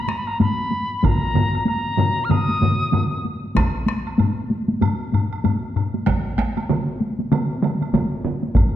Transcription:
0.01 piccolo B5
0.08 piccolo A#5, taiko rim, taiko high
0.18 piccolo B5
0.26 piccolo A#5, taiko high, high woodblock
0.40 piccolo B5, taiko low-mid, taiko high, high woodblock
0.58 taiko high
0.71 taiko high
0.99 piccolo B5, taiko high
1.04 piccolo A#5, taiko, taiko low-mid, taiko mid, high woodblock
1.22 taiko high
1.34 taiko low-mid, taiko mid, taiko high, high woodblock
1.54 taiko high, high woodblock
1.66 piccolo A#5, taiko high, high woodblock
1.85 taiko high
1.98 taiko low-mid, taiko mid, taiko high, high woodblock
2.17 taiko high
2.25 piccolo F6
2.30 piccolo D#6, taiko low-mid, taiko mid, taiko high, high woodblock
2.48 taiko high
2.61 taiko low-mid, taiko mid, taiko high
2.80 taiko high
2.92 taiko low-mid, taiko mid, taiko high, high woodblock
3.12 taiko high
3.25 taiko high
3.43 taiko high
3.55 taiko rim, taiko, taiko high, high woodblock
3.86 taiko rim, taiko high
4.07 high woodblock
4.18 taiko low-mid, taiko high, high woodblock
4.50 taiko high
4.68 taiko high
4.81 taiko low-mid, taiko high, high woodblock
5.12 taiko low-mid, taiko high, high woodblock
5.33 high woodblock
5.44 taiko low-mid, taiko high, high woodblock
5.76 taiko low-mid, high woodblock
5.94 taiko high
6.06 taiko rim, taiko, taiko high, high woodblock
6.38 taiko rim, taiko, taiko high
6.57 taiko high, high woodblock
6.69 taiko mid, taiko high, high woodblock
7.00 taiko high
7.19 taiko high
7.32 taiko mid, taiko high, high woodblock
7.62 taiko mid, taiko high, high woodblock
7.81 taiko high, high woodblock
7.93 taiko, taiko mid, taiko high, high woodblock
8.25 taiko mid
8.43 taiko high
8.55 taiko, taiko low-mid, taiko high, high woodblock

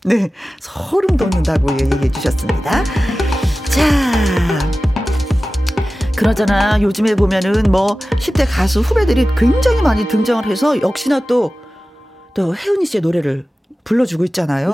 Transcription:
1.09 synth texture C4 C5, analog synth pad D#4, kick
1.21 cross-stick, percussion blips
1.32 sub bass C2, closed hi-hat, percussion blips
1.40 analog synth pad G5
1.45 closed hi-hat
1.56 kick
1.68 closed hi-hat, percussion blips
1.76 sub bass C2, analog synth pad A#4, closed hi-hat
1.84 analog synth pad C6
1.92 cross-stick, closed hi-hat
2.02 kick
2.15 closed hi-hat, percussion blips
2.26 sub bass C2, kick, closed hi-hat
2.39 closed hi-hat
2.49 kick, cross-stick, percussion blips
2.73 sub bass G1, closed hi-hat, percussion blips
2.85 closed hi-hat
2.96 kick, percussion blips
3.09 percussion blips
3.20 sub bass C2, cross-stick, closed hi-hat
3.32 closed hi-hat, percussion blips
3.43 kick
3.56 closed hi-hat
3.66 sub bass C2, closed hi-hat
3.79 kick, cross-stick, closed hi-hat, percussion blips
3.90 kick
4.03 closed hi-hat
4.13 sub bass C2, closed hi-hat, percussion blips
4.26 closed hi-hat
4.37 kick, cross-stick
4.49 cross-stick
4.60 sub bass G1, closed hi-hat, percussion blips
4.73 closed hi-hat
4.84 kick
4.96 percussion blips
5.07 sub bass C2, cross-stick, closed hi-hat
5.20 closed hi-hat
5.31 kick
5.43 closed hi-hat, percussion blips
5.54 sub bass C2, closed hi-hat
5.67 closed hi-hat
5.77 kick, cross-stick, percussion blips
5.90 closed hi-hat
6.01 sub bass C2, kick, closed hi-hat
6.14 closed hi-hat
6.24 kick, cross-stick, percussion blips
6.37 cross-stick
6.48 sub bass G1, closed hi-hat, percussion blips
6.60 closed hi-hat, percussion blips
6.71 kick
6.95 closed hi-hat
7.07 closed hi-hat
7.18 kick
7.31 closed hi-hat
7.42 closed hi-hat
7.54 kick, closed hi-hat
7.65 kick
7.78 closed hi-hat
7.88 closed hi-hat
8.01 closed hi-hat
8.12 kick, cross-stick
8.35 sub bass C2, analog synth pad D#4, kick, crash
8.43 analog synth pad A#4
8.74 analog synth pad G5
8.80 analog synth pad C6

